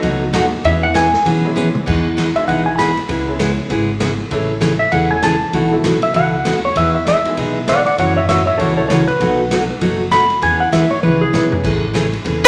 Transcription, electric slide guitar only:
2.36 E5
2.48 F#5
2.66 G#5
2.79 B5
4.79 E5
4.92 F#5
5.11 G#5
5.24 A5
6.03 E5
6.16 F#5
6.65 C#5
6.77 E5
6.95 E5
7.08 E5
7.69 D5 F#5
7.86 D5 F#5
7.99 C#5 F#5
8.16 C#5 E5
8.29 C#5 E5
8.46 C#5 E5
8.58 A4 C#5
8.77 A4 C#5
8.88 A4 C#5
9.08 B4
10.12 B5
10.43 G#5
10.60 F#5
10.73 E5
10.91 C#5
11.03 B4
11.21 G#4

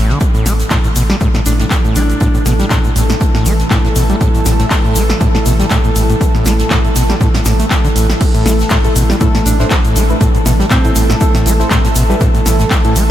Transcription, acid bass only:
Already playing: A2
0.10 D3
0.35 A2
0.46 A3
0.71 A2
0.85 A2
0.96 B2
1.10 G3
1.21 A2
1.35 A2
1.46 A2
1.60 A2
1.85 A2
1.96 A3
2.21 A2
2.35 A2
2.46 B2
2.60 G3
2.71 A2
2.85 A2
2.96 A2
3.10 A2
3.35 A2
3.46 A3
3.71 A2
3.85 A2
3.96 B2
4.10 G3
4.21 A2
4.35 A2
4.46 A2
4.60 A2
4.85 A2
4.96 A3
5.21 A2
5.35 A2
5.46 B2
5.60 G3
5.71 A2
5.85 A2
5.96 A2
6.10 A2
6.35 A2
6.46 A3
6.71 A2
6.85 A2
6.96 B2
7.10 G3
7.21 A2
7.35 A2
7.46 A2
7.60 A3
7.85 D3
7.96 A2
8.35 A2
8.46 A3
8.71 A2
8.85 A2
8.96 B2
9.10 G3
9.21 A2
9.35 A2
9.46 A2
9.60 A2
9.85 A2
9.96 A3
10.21 A2
10.35 A2
10.46 B2
10.60 G3
10.71 A2
10.85 A2
10.96 A2
11.10 A2
11.35 A2
11.46 A3
11.71 A2
11.85 A2
11.96 B2
12.10 G3
12.21 A2
12.35 A2
12.46 A2
12.60 A2
12.85 A2
12.96 A3

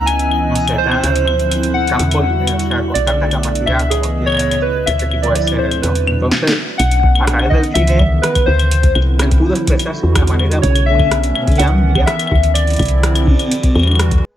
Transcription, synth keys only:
0.06 G#5
0.78 C5
1.74 F#5
2.94 D5
3.66 E5
3.90 G#4
4.26 C#5
4.62 B4
4.86 E5
5.22 D5
5.58 C5
5.82 B4
6.78 F#5
7.50 D#5
7.74 E5
8.22 B4
8.46 C5
10.62 C#5
10.86 E5
11.58 F#5
12.06 E5
12.54 D5

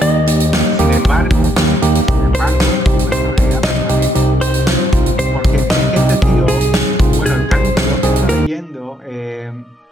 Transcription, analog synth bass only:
0.01 D#2
0.79 D#2
1.05 D#2
1.31 D#2
1.57 D#2
1.82 D#2
2.08 C2
2.86 C2
3.12 C2
3.38 C2
3.64 C2
3.89 C2
4.15 C2
4.93 C2
5.19 C2
5.45 C2
5.70 C2
5.96 C2
6.22 C2
7.00 C2
7.25 C2
7.51 C2
7.77 C2
8.03 C2
8.29 D#2

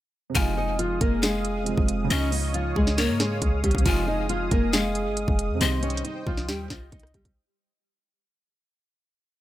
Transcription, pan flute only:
0.35 G#5
1.23 F5
2.11 D#5
2.98 C#5
3.86 G#5
4.73 F5
5.61 D#5
6.49 G5
6.70 D#5

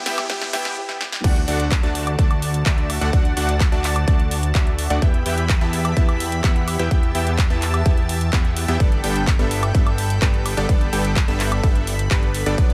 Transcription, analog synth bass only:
0.06 E2
0.30 E2
0.53 E2
1.24 D2
1.48 D2
1.83 D2
2.19 D2
2.66 D2
3.01 D2
3.13 D2
3.37 D2
3.72 D2
4.08 D2
4.55 D2
4.90 D2
5.02 E2
5.26 E2
5.61 E2
5.97 E2
6.44 E2
6.79 E2
6.91 E2
7.15 E2
7.50 E2
7.86 E2
8.33 E2
8.68 E2
8.80 G1
9.04 G1
9.39 G1
9.75 G1
10.22 G1
10.57 G1
10.69 G1
10.93 G1
11.28 G1
11.63 G1
12.11 G1
12.46 G1
12.58 B1

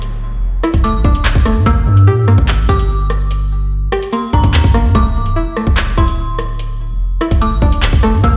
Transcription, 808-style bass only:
Already playing: D1
0.33 F1
0.74 D1
0.94 A1
1.04 D1
1.25 D1
1.35 F1
1.56 A2
1.66 G1
1.87 G2
2.07 A#2
2.23 G2
2.38 G1
2.59 A#1
2.69 G1
4.33 G1
4.44 G1
4.54 D2
4.64 G1
4.85 G2
4.95 D1
5.16 C1
5.36 E1
5.67 D1
5.87 F1
5.98 D1
6.90 F1
7.31 D1
7.52 A1
7.62 D1
7.83 D1
7.93 F1
8.13 A2
8.24 G1

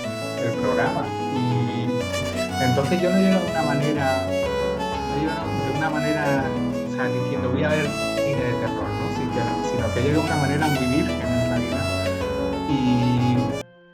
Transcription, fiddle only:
0.04 E5
0.38 C#5
0.54 B4
0.86 A4
1.02 G#4
1.36 A4
1.52 G#4
1.86 B4
2.00 D5
2.12 D5
2.24 D5
2.34 E5
2.50 F#5
2.83 F#5
2.99 E5
3.31 D5
3.48 E5
3.82 D5
3.96 E5
4.30 C#5
4.46 B4
4.78 A4
4.94 G#4
5.27 A4
5.42 G#4
5.75 D5
5.91 E5
6.24 C#5
6.39 B4
6.57 D5
6.72 C#5
6.88 B4
7.69 D5
7.85 E5
8.17 C#5
8.33 B4
8.67 A4
8.83 G#4
9.16 A4
9.30 G#4
9.63 B4
9.79 D5
10.12 E5
10.27 F#5
10.60 F#5
10.75 E5
11.08 D5
11.23 E5
11.56 D5
11.72 E5
12.06 C#5
12.21 B4
12.53 A4
12.69 G#4
13.02 A4
13.18 G#4
13.36 G#4
13.51 D5

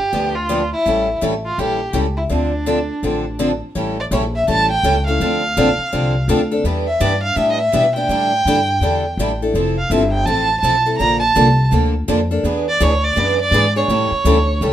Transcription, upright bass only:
0.13 D2
0.86 A1
1.22 A1
1.58 A#1
1.93 C#2
2.30 D2
3.03 A1
3.75 A1
4.11 A#1
4.48 A1
4.83 C#2
5.20 D2
5.57 A#1
5.78 muted upright bass stroke
5.93 C2
6.28 D2
6.64 E2
7.00 G2
7.36 A2
7.73 B2
8.09 A2
8.45 G2
8.80 E2
9.17 A1
9.54 F1
9.90 G1
10.26 A1
10.63 B1
11.00 A#1
11.36 C2
11.72 D2
12.08 F2
12.43 E2
12.81 D2
13.16 F#2
13.51 G#2
13.88 A2
14.12 muted upright bass stroke
14.25 D2
14.61 C#2

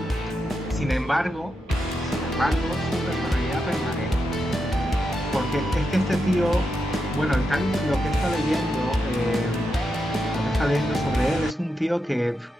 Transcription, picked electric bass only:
0.10 A1
0.30 A1
0.50 A1
0.71 A1
1.71 E1
1.92 E1
2.12 E1
2.52 E1
2.72 E1
2.93 E1
3.32 E1
3.53 E1
3.73 E1
4.13 E1
4.33 E1
4.53 F1
4.93 G1
5.13 G1
5.33 G1
5.73 G1
5.92 G1
6.13 G1
6.53 G1
6.73 G1
6.93 G1
7.33 G1
7.54 G1
7.73 G1
8.14 A1
8.34 A1
8.54 A1
8.94 A1
9.14 A1
9.34 A1
9.74 A1
9.95 A1
10.14 A1
10.55 A1
10.76 A1
10.96 F#1
11.15 G1
11.36 G1

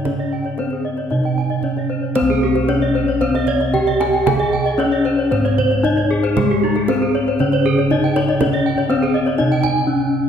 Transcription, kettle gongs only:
Already playing: C#3
0.07 C#4
0.59 C#4
1.12 C3
1.64 C#4
2.16 C4
2.21 C2
3.74 C#4
4.27 G#4
4.80 C#4
5.32 G#2
5.85 C#4
6.37 G#4
6.90 C#4
7.40 C#3
7.92 C#4
8.41 C#4
8.91 C#4
9.40 C3
9.88 C#4

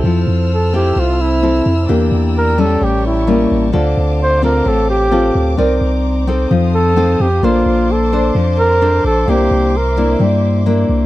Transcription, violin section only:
0.04 C5 A5 E6 F6
1.88 D5 G5 A#5
2.82 A#4 A5 C#6
3.74 C5 F5 D6
5.58 C5 A#5
6.50 F5 A5 D#6
7.42 A5 C6 D6
9.27 E5

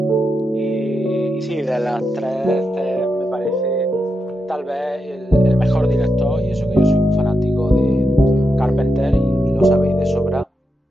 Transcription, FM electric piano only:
Already playing: D3 A3 E4 F#4 C#5
2.44 F#3 F#4 A#4 A5
2.49 D5 E5
5.31 B2 F#3 A4 C#5 D5
6.75 D#3 G#3 C4 F#4 D#5
8.17 C#3 C#4 G4 B4 E5
9.60 F#3 F#4 A4 A#4 D5 E5

